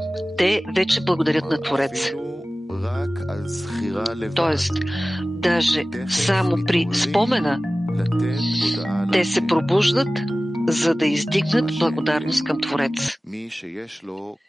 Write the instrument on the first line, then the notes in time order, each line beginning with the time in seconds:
marimba
Already playing: F#2 D#5
0.14 A4
0.39 D#4
0.65 A3
0.90 C#3
1.17 A#3
1.44 A#4
1.67 F5
1.94 A#4
2.18 F4
2.44 A#3
2.70 F#2
2.95 F4
3.20 C#3
3.45 F4
3.70 A#3
3.96 F4
4.20 C#3
4.46 F#2
4.70 D#4
4.94 F#3
5.19 D#4
5.43 A#3
5.68 D#4
5.94 F#3
6.17 A#2
6.42 D4
6.66 F3
6.91 D4
7.15 A3
7.39 D4
7.64 F3
7.88 A#2
8.12 D#4
8.37 A#3
8.61 D#4
8.85 G3
9.09 D#4
9.34 A#3
9.57 C#3
9.83 F4
10.06 G#3
10.29 F4
10.55 A#3
10.79 F4
11.03 G#3
11.28 D#3
11.52 D#4
11.77 A#3
12.01 D#4
12.26 C4
12.51 D#4
12.75 A#3
12.99 C#3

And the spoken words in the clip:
те вече благодарят на Творец. Тоест, даже само при спомена, те се пробуждат, за да издигнат благодарност към Творец.